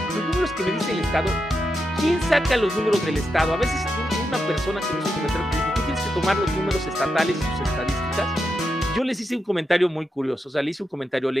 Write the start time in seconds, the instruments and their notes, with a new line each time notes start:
Already playing: clean electric guitar E2 E3 B3 D#4, trumpet B4
0.08 picked electric bass E3, trumpet C#5, clean electric guitar D#5, closed hi-hat
0.14 clean electric guitar B3
0.32 clean electric guitar E3 B4, kick, closed hi-hat
0.57 trumpet B4, clean electric guitar D#5, closed hi-hat
0.61 clean electric guitar D#4
0.67 picked electric bass E3
0.80 clean electric guitar B3 G#4, trumpet G#4, snare, closed hi-hat
0.91 picked electric bass E3
1.03 picked electric bass E2, clean electric guitar D#4 B4, kick, closed hi-hat
1.26 picked electric bass E2, clean electric guitar E2 D#4 E5, kick, closed hi-hat
1.50 clean electric guitar E2 D#4 D#5, picked electric bass E2, trumpet E4, kick, closed hi-hat
1.74 clean electric guitar B3 B4, trumpet D#4, snare, closed hi-hat
1.97 clean electric guitar D#4 G#4, snare, closed hi-hat
2.21 picked electric bass E3, clean electric guitar B3 B4, trumpet E4, kick, closed hi-hat
2.45 clean electric guitar E3 C#5, trumpet F#4, kick, closed hi-hat
2.68 clean electric guitar D#4 D#5, closed hi-hat
2.79 picked electric bass E3
2.91 clean electric guitar A2 C#5, snare, closed hi-hat
3.03 picked electric bass E3
3.14 picked electric bass E2, clean electric guitar B2 B4, kick, closed hi-hat
3.37 picked electric bass E2, clean electric guitar C#3 D#5, trumpet F#4, kick, closed hi-hat
3.62 picked electric bass D#2, clean electric guitar D#3 C#4 F#5, kick, closed hi-hat
3.85 clean electric guitar A3 A4, trumpet C#5, closed hi-hat
4.09 clean electric guitar C#4 B4, trumpet B4, snare, closed hi-hat
4.33 picked electric bass D#3, clean electric guitar A3 D#5, trumpet C#5, snare, closed hi-hat
4.57 clean electric guitar F#3 B4, kick, closed hi-hat
4.77 trumpet B4
4.82 clean electric guitar C#4 D#5, snare, closed hi-hat
4.93 picked electric bass D#3
5.02 clean electric guitar A3 G#4, trumpet A4, snare, closed hi-hat
5.16 picked electric bass D#3
5.28 picked electric bass D#2, clean electric guitar F#4 B4, kick, closed hi-hat
5.51 picked electric bass D#2, clean electric guitar D#3 F#4 E5, kick, closed hi-hat
5.73 picked electric bass D#2, clean electric guitar D#3 F#4 D#5, trumpet B4, kick, closed hi-hat
5.96 trumpet B4, clean electric guitar B4, closed hi-hat
6.02 clean electric guitar A3
6.23 clean electric guitar C#4 A4, snare, closed hi-hat
6.45 picked electric bass D#3, clean electric guitar A3 B4, trumpet A4, kick, closed hi-hat
6.70 clean electric guitar F#3 C#5, trumpet F#4, kick, closed hi-hat
6.95 clean electric guitar C#4 D#5, closed hi-hat
7.05 picked electric bass D#3
7.17 clean electric guitar A3 C#5, snare, closed hi-hat
7.29 picked electric bass D#3
7.41 picked electric bass D#2, clean electric guitar F#4 B4, kick, closed hi-hat
7.59 trumpet G#4
7.64 picked electric bass D#2, clean electric guitar D#3 C#4 D#5, trumpet F#4, kick, closed hi-hat
7.88 clean electric guitar E2 E3 B3 D#4 E5, picked electric bass E2, kick, closed hi-hat
8.12 clean electric guitar B3 G#4, trumpet C#5, closed hi-hat
8.35 clean electric guitar D#4 B4, trumpet B4, snare, closed hi-hat
8.59 picked electric bass E3, clean electric guitar B3 D#5, trumpet C#5, snare, closed hi-hat
8.81 clean electric guitar E3 B4, kick, snare, closed hi-hat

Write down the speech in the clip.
Los números que me dice el Estado, ¿quién saca los números del Estado? A veces una persona que me hizo el comentario que me dijo, tú tienes que tomar los números estatales, sus estadísticas. Y yo les hice un comentario muy curioso, o sea, le hice un comentario, le